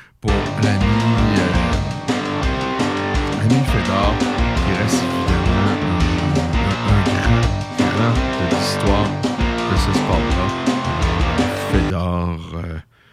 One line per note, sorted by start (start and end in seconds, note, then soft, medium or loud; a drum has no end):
0.28 0.45 G2 medium
0.28 0.44 D3 loud
0.28 0.46 G3 loud
0.28 0.82 D4 medium
0.28 0.82 G4 medium
0.28 0.81 A#4 medium
0.28 kick loud
0.28 ride medium
0.45 0.61 G2 medium
0.45 0.60 D3 medium
0.45 ride medium
0.62 snare loud
0.62 ride loud
0.80 1.16 A#2 medium
0.80 1.17 F3 medium
0.80 1.17 A#3 loud
0.80 1.18 A#3 medium
0.80 1.18 F4 medium
0.80 1.16 A#4 medium
0.80 kick medium
0.80 ride medium
0.91 snare soft
1.00 ride medium
1.17 1.52 G2 medium
1.17 1.52 D3 loud
1.17 1.53 G3 loud
1.17 2.40 D4 medium
1.17 2.40 G4 medium
1.17 2.40 A#4 medium
1.17 kick loud
1.17 ride medium
1.36 snare loud
1.36 ride loud
1.53 1.71 A#2 medium
1.53 1.71 F3 medium
1.53 1.71 A#3 loud
1.53 kick medium
1.53 ride medium
1.71 1.85 G2 medium
1.71 1.86 D3 medium
1.71 kick medium
1.71 ride loud
1.91 ride medium
2.08 2.43 G2 medium
2.08 2.42 D3 loud
2.08 2.41 G3 medium
2.08 snare loud
2.08 ride loud
2.24 2.41 F5 medium
2.24 ride medium
2.42 2.78 C3 medium
2.42 2.78 G3 loud
2.42 2.79 C4 medium
2.42 2.78 C4 medium
2.42 2.76 G4 medium
2.42 2.79 C5 medium
2.42 2.60 G5 medium
2.42 kick medium
2.42 ride medium
2.61 2.78 C6 medium
2.61 ride medium
2.77 3.14 G2 medium
2.77 3.14 D3 medium
2.77 3.14 G3 loud
2.77 3.65 D4 medium
2.77 3.65 G4 medium
2.77 3.65 A#4 medium
2.77 2.92 A#5 medium
2.77 snare loud
2.77 ride medium
2.94 3.12 A#5 medium
2.94 ride medium
3.14 3.31 G2 loud
3.14 3.32 D3 loud
3.14 3.32 G3 loud
3.14 kick medium
3.14 ride medium
3.32 3.47 G2 medium
3.32 3.47 D3 medium
3.32 ride medium
3.50 snare loud
3.50 ride loud
3.67 4.03 A#2 medium
3.67 4.03 F3 loud
3.67 4.04 A#3 medium
3.67 4.04 A#3 loud
3.67 4.04 F4 medium
3.67 4.03 A#4 medium
3.67 kick loud
3.67 ride medium
3.85 ride medium
4.03 4.39 G2 medium
4.03 4.36 D3 medium
4.03 4.38 G3 loud
4.03 4.57 D4 medium
4.03 4.57 G4 medium
4.03 4.58 A#4 medium
4.03 kick loud
4.03 ride medium
4.20 snare loud
4.20 ride medium
4.37 4.55 A#2 medium
4.37 4.55 F3 loud
4.37 4.56 A#3 loud
4.37 kick loud
4.37 ride medium
4.56 5.25 F2 medium
4.56 5.26 C3 loud
4.56 5.27 F3 loud
4.56 5.27 C4 medium
4.56 5.27 F4 medium
4.56 5.26 C5 medium
4.56 kick loud
4.56 ride loud
4.74 ride medium
4.92 snare loud
4.92 ride medium
5.10 ride medium
5.20 snare soft
5.26 5.45 G2 medium
5.26 5.44 D3 loud
5.26 5.44 G3 loud
5.26 6.51 D4 medium
5.26 6.51 G4 medium
5.26 6.51 A#4 medium
5.26 kick loud
5.26 ride medium
5.44 5.61 A#2 medium
5.44 5.62 F3 medium
5.44 5.63 A#3 medium
5.44 kick loud
5.44 ride medium
5.61 5.98 G2 medium
5.61 5.98 D3 medium
5.61 5.99 G3 loud
5.61 snare medium
5.82 floor tom medium
6.00 6.17 G2 medium
6.00 6.18 D3 loud
6.00 6.18 G3 loud
6.00 kick loud
6.00 crash medium
6.00 ride medium
6.18 6.32 G2 medium
6.18 6.33 D3 medium
6.18 ride medium
6.28 snare soft
6.35 snare loud
6.35 ride medium
6.52 6.89 A#2 loud
6.52 6.89 F3 loud
6.52 6.89 A#3 medium
6.52 6.90 A#3 loud
6.52 6.89 F4 medium
6.52 6.88 A#4 medium
6.52 kick loud
6.52 ride medium
6.71 ride medium
6.88 7.25 G2 medium
6.88 7.24 D3 medium
6.88 7.25 G3 loud
6.88 8.12 D4 medium
6.88 8.12 G4 medium
6.88 8.12 A#4 medium
6.88 kick loud
6.88 ride medium
7.06 snare loud
7.06 ride medium
7.24 7.42 A#2 medium
7.24 7.43 F3 loud
7.24 7.43 A#3 loud
7.24 kick loud
7.24 ride medium
7.43 7.58 G2 medium
7.43 7.58 D3 medium
7.43 kick medium
7.43 ride loud
7.61 ride medium
7.71 snare soft
7.78 8.14 G2 medium
7.78 8.15 D3 medium
7.78 8.15 G3 medium
7.78 snare loud
7.78 ride loud
7.97 ride medium
8.07 snare soft
8.15 8.51 C3 medium
8.15 8.51 G3 loud
8.15 8.51 C4 medium
8.15 8.49 G4 medium
8.15 8.52 C5 medium
8.15 kick loud
8.15 ride medium
8.33 ride medium
8.50 8.84 G2 medium
8.50 8.85 D3 medium
8.50 8.86 G3 medium
8.50 9.38 D4 medium
8.50 9.38 G4 medium
8.50 9.39 A#4 medium
8.50 snare loud
8.50 ride medium
8.70 ride medium
8.86 9.02 G2 medium
8.86 9.03 D3 loud
8.86 9.04 G3 loud
8.86 kick loud
8.86 ride medium
9.03 9.18 G2 medium
9.03 9.19 D3 medium
9.03 ride medium
9.23 snare loud
9.23 ride medium
9.38 9.74 A#2 medium
9.38 9.75 F3 loud
9.38 9.75 A#3 loud
9.38 9.76 A#3 medium
9.38 9.76 F4 medium
9.38 9.76 A#4 medium
9.38 kick loud
9.38 ride medium
9.58 ride medium
9.76 10.11 G2 medium
9.76 10.11 D3 medium
9.76 10.12 G3 loud
9.76 10.30 D4 medium
9.76 10.30 G4 medium
9.76 10.30 A#4 medium
9.76 kick loud
9.76 ride medium
9.94 snare loud
9.94 ride loud
10.12 10.30 A#2 medium
10.12 10.29 F3 loud
10.12 10.30 A#3 loud
10.12 kick medium
10.12 ride medium
10.30 10.99 F2 medium
10.30 11.00 C3 loud
10.30 11.00 F3 loud
10.30 11.01 C4 medium
10.30 11.01 F4 medium
10.30 11.01 C5 medium
10.30 kick loud
10.30 ride medium
10.49 ride medium
10.66 snare loud
10.66 ride loud
10.84 ride medium
10.99 11.18 G2 medium
10.99 11.18 D3 medium
10.99 11.18 G3 loud
10.99 11.71 D4 medium
10.99 11.71 G4 medium
10.99 11.72 A#4 medium
10.99 kick loud
10.99 ride medium
11.19 11.37 A#2 medium
11.19 11.37 F3 medium
11.19 11.37 A#3 loud
11.19 11.36 A#5 medium
11.19 kick loud
11.19 ride medium
11.36 11.69 G2 medium
11.36 11.70 D3 medium
11.36 11.70 G3 medium
11.36 11.71 D5 medium
11.36 snare loud
11.36 ride medium
11.56 ride medium
11.70 11.89 G2 medium
11.70 11.89 D3 loud
11.70 11.90 G3 medium
11.70 11.90 D4 medium
11.70 kick loud
11.74 11.90 G4 medium
11.74 11.90 A#4 medium
11.74 open hi-hat soft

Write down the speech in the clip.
pour l'ami euh, l'ami Fedor, qui reste évidemment un, grand, grand de l'histoire de ce sport-là. Alors, euh, Fedor...